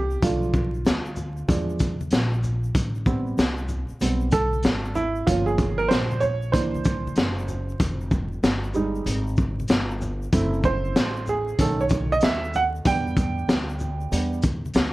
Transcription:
Already playing: C2 G4
0.11 shaker
0.22 B1 F3 A3 D4 F4, kick, closed hi-hat, shaker
0.43 shaker
0.54 kick, shaker
0.74 shaker
0.85 D2, snare, closed hi-hat, shaker
1.05 shaker
1.16 low conga, shaker
1.37 shaker
1.48 E2 F3 G#3 D4, kick, closed hi-hat, shaker
1.70 shaker
1.79 kick, closed hi-hat, shaker
2.01 high conga, shaker
2.11 A#1, snare, closed hi-hat, shaker
2.33 shaker
2.44 low conga, shaker
2.64 shaker
2.74 A1, kick, closed hi-hat, shaker
2.95 shaker
3.06 G3 B3 C4, kick, shaker
3.26 shaker
3.38 C2, snare, closed hi-hat, shaker
3.57 shaker
3.69 low conga, shaker
3.89 muted upright bass stroke, shaker
4.00 B1 G3 B3 C4, closed hi-hat, shaker
4.21 shaker
4.31 A4, kick, closed hi-hat, shaker
4.53 high conga, shaker
4.63 G#1, snare, closed hi-hat, shaker
4.85 shaker
4.95 E4, low conga, shaker
5.15 shaker
5.27 G1 F3 A#3 C#4 F4, kick, closed hi-hat, shaker
5.46 G#4, shaker
5.58 kick, closed hi-hat, shaker
5.78 A#4, shaker
5.89 A#1 C5, snare, closed hi-hat, shaker
6.11 high conga, shaker
6.20 C#5, high conga, low conga, shaker
6.23 shaker
6.42 shaker
6.52 C2 E3 A#3 D4 C5, kick, closed hi-hat, high conga, shaker
6.75 high conga, shaker
6.85 kick, closed hi-hat, shaker
6.86 shaker
7.05 muted upright bass stroke, high conga, shaker
7.16 F#1, snare, closed hi-hat, shaker
7.39 shaker
7.48 low conga, shaker
7.69 shaker
7.80 F1, kick, closed hi-hat, shaker
8.01 shaker
8.11 kick, shaker
8.32 shaker
8.43 G1, snare, closed hi-hat, shaker
8.63 shaker
8.74 G3 G#3 D#4, low conga, shaker
8.95 shaker
9.06 G#1, closed hi-hat, shaker
9.27 shaker
9.37 kick, shaker
9.40 shaker
9.60 high conga, shaker
9.68 G1, snare, closed hi-hat, shaker
9.91 shaker
10.01 low conga, shaker
10.22 shaker
10.33 F#1 A3 C4 E4, kick, closed hi-hat, shaker
10.53 shaker
10.64 C5, kick, shaker
10.85 shaker
10.96 A1, snare, closed hi-hat, shaker
11.16 shaker
11.26 G#4, low conga, shaker
11.48 shaker
11.59 B1 D#3 A3 C#4 A4, kick, closed hi-hat, shaker
11.80 C#5, shaker
11.89 kick, closed hi-hat, shaker
11.92 shaker
12.12 D#5, high conga, shaker
12.21 D#2 E5, snare, closed hi-hat, shaker
12.44 shaker
12.54 F#5, low conga, shaker
12.75 shaker
12.85 E2 G3 B3 D4 G5, kick, closed hi-hat, shaker
13.07 shaker
13.17 kick, closed hi-hat, shaker
13.19 shaker
13.38 shaker
13.48 D2, snare, closed hi-hat, shaker
13.69 shaker
13.79 low conga, shaker
13.81 shaker
14.01 shaker
14.12 E2 G3 B3 D4, closed hi-hat, shaker
14.33 shaker
14.42 kick, closed hi-hat, shaker
14.44 shaker
14.66 high conga, shaker
14.74 D2, snare, closed hi-hat, shaker

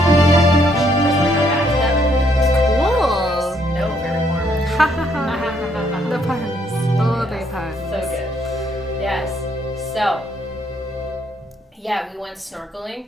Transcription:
Already playing: F1 D5 F5 A5
0.08 D4
0.30 E4
0.52 D4
0.74 G1 B3 D5 F5 G5
0.97 D4
1.19 E4
1.55 D4
1.66 C2 D4 C5 E5 G5
2.12 C4 C5 E5 G5
3.51 C2 E3 C5 E5 G5
3.85 D3
3.95 E2 E3 B4
4.30 F3
4.40 C#2 G3 A4 A5
4.74 A3
4.85 E2 B3 G4 E5
5.19 A3
5.29 D2 F3 A4 D5 F5
5.64 G3
5.75 D3 F3 A4 C5 F5
6.11 E3
6.22 G2 D3 B4 G5
6.46 F3
6.71 B2 E3 G4 B4 G5
7.10 D3
7.21 C2 C3 G4 C5 E5

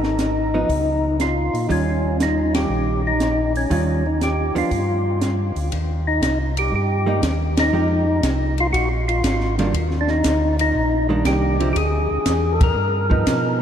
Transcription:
Already playing: G#1 D#4
0.03 snare
0.19 snare, closed hi-hat
0.54 F3 B3 D#4
0.69 C#2, kick, open hi-hat
1.20 F4, snare, closed hi-hat
1.54 A#2, open hi-hat
1.69 D#2 D#3 G3 C#4 F4, kick, open hi-hat
2.20 D#4, snare, closed hi-hat
2.55 G4, snare, ride
2.69 A#1
3.07 D#4
3.20 snare, closed hi-hat
3.56 C#4, open hi-hat
3.70 D#2 D#3 G3 C#4 F4, kick, open hi-hat
4.06 D#4
4.21 G4, snare, closed hi-hat
4.55 D#2 F3 B3 D4 F4, open hi-hat
4.71 G2, kick, open hi-hat
5.21 snare, closed hi-hat
5.56 D2, open hi-hat
5.72 D#2, kick, ride
6.07 D#4
6.22 C2 D#4, kick, snare, hi-hat pedal, ride
6.57 G4, ride
6.72 G2 G4, kick
7.06 G3 A#3 D#4
7.23 D#2, kick, snare, hi-hat pedal, ride
7.57 D#4, snare, ride
7.72 F2 F3 G#3 D#4 G4
8.23 C2, kick, snare, hi-hat pedal, ride
8.58 F4, ride
8.73 A#1 F#4, kick, ride
9.08 F4, ride
9.24 G#1, kick, snare, hi-hat pedal, ride
9.41 snare
9.58 D#3 G3 A#3 D4, snare, ride
9.73 D#2, kick, ride
9.91 snare
10.01 D4
10.08 D#4, snare
10.24 D2, kick, snare, hi-hat pedal, ride
10.59 D#4, ride
10.75 A#1, kick
11.09 D#3 G3 A#3 D4
11.25 C2 G4, kick, snare, hi-hat pedal, ride
11.60 D3 F3 C4 E4, ride
11.73 D2 G4, kick, ride
11.77 G#4
12.11 D2
12.26 E2, kick, snare, hi-hat pedal, ride
12.53 A4
12.61 A#4, kick, ride
12.76 G2
13.10 F3 B3 D#4, kick
13.26 B2, kick, snare, hi-hat pedal, ride

